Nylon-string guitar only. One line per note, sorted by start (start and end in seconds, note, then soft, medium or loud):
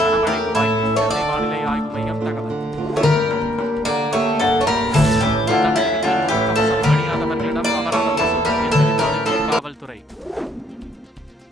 0.00 0.53 E2 medium
0.00 0.16 A3 soft
0.00 0.17 C#4 soft
0.00 0.17 E4 medium
0.26 0.71 A3 medium
0.26 0.72 C#4 medium
0.26 0.72 E4 medium
0.55 1.09 A2 medium
0.82 1.05 A3 soft
0.82 1.05 C#4 soft
0.82 1.05 E4 soft
1.10 1.64 D3 medium
1.38 1.64 A3 soft
1.38 1.65 D4 soft
1.38 1.66 F4 medium
1.66 2.10 A3 soft
1.66 2.10 D4 soft
1.66 2.11 F4 soft
1.94 2.47 A2 medium
2.21 2.65 A3 medium
2.21 2.65 D4 soft
2.21 2.66 F4 medium
2.50 3.03 D3 medium
2.77 2.99 A3 soft
2.77 2.99 D4 soft
2.77 2.99 F4 soft
3.04 3.57 G2 medium
3.32 3.58 A#3 soft
3.32 3.58 D4 soft
3.32 3.59 G4 medium
3.59 4.03 A#3 soft
3.59 4.03 D4 soft
3.59 4.03 G4 medium
3.86 4.39 D3 medium
4.14 4.57 A#3 medium
4.14 4.58 D4 soft
4.14 4.58 G4 medium
4.42 4.94 G2 medium
4.69 4.90 A#3 soft
4.69 4.91 D4 soft
4.69 4.91 G4 medium
4.96 5.48 A2 medium
5.23 5.48 A3 medium
5.23 5.49 C#4 soft
5.23 5.49 E4 medium
5.50 5.93 A3 soft
5.50 5.93 C#4 soft
5.50 5.94 E4 medium
5.78 6.30 E2 medium
6.04 6.47 A3 medium
6.04 6.48 C#4 soft
6.04 6.48 E4 medium
6.31 6.83 A2 medium
6.59 6.80 A3 soft
6.59 6.80 C#4 soft
6.59 6.80 E4 soft
6.85 7.37 E2 medium
7.12 7.39 G3 medium
7.12 7.38 A#3 soft
7.12 7.39 E4 medium
7.40 7.83 G3 medium
7.40 7.83 A#3 soft
7.40 7.83 E4 medium
7.67 8.19 E2 medium
7.92 8.36 G3 medium
7.92 8.36 A#3 soft
7.92 8.36 E4 medium
8.20 8.72 E2 medium
8.47 8.68 G3 soft
8.47 8.69 A#3 soft
8.47 8.69 E4 medium
8.74 9.26 A2 medium
9.00 9.26 A3 soft
9.00 9.27 C#4 soft
9.00 9.28 E4 medium
9.28 9.59 A3 medium
9.28 9.59 C#4 soft
9.28 9.59 E4 medium
9.56 9.59 E2 medium